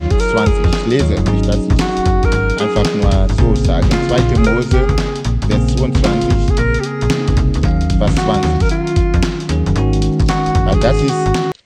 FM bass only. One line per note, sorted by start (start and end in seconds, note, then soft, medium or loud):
0.46 0.53 F2 soft
0.64 0.71 F2 medium
1.00 1.13 D#2 medium
1.17 1.24 F#1 medium
1.26 1.60 G#1 loud
1.70 1.77 A#1 loud
1.97 2.01 F#1 soft
2.06 2.19 F#1 medium
2.32 2.52 G#1 loud
2.76 2.83 G#1 medium
3.03 3.10 A#1 medium
3.12 3.25 F#1 medium
3.29 3.36 G#1 medium
3.38 3.72 A#1 medium
3.82 3.89 G#1 loud
4.09 4.13 A#1 soft
4.18 4.32 A#1 loud
4.71 4.78 C#2 medium
4.89 4.96 C#2 loud
5.25 5.38 A#1 medium
5.42 5.49 G#1 medium
5.51 5.85 A#1 loud
5.95 6.02 C#2 medium
6.22 6.26 G#1 soft
6.30 6.44 G#1 loud
6.58 6.78 A#1 medium
7.02 7.09 A#1 medium
7.28 7.35 C#2 medium
7.37 7.50 C2 loud
7.55 7.62 C#2 medium
7.64 7.97 D#2 loud
8.07 8.14 C#2 medium
8.35 8.38 D#2 soft
8.43 8.57 D#2 loud
8.96 9.03 F2 soft
9.14 9.21 F2 medium
9.49 9.63 D#2 medium
9.66 9.73 F#1 medium
9.76 10.09 G#1 loud
10.20 10.27 A#1 medium
10.46 10.50 F#1 soft
10.55 10.69 F#1 loud
10.81 11.02 G#1 medium
11.26 11.33 G#1 medium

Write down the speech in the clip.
20, ich lese, nicht dass ich einfach nur so sagen. 2. Mose, Vers 22, Vers 20. Weil das ist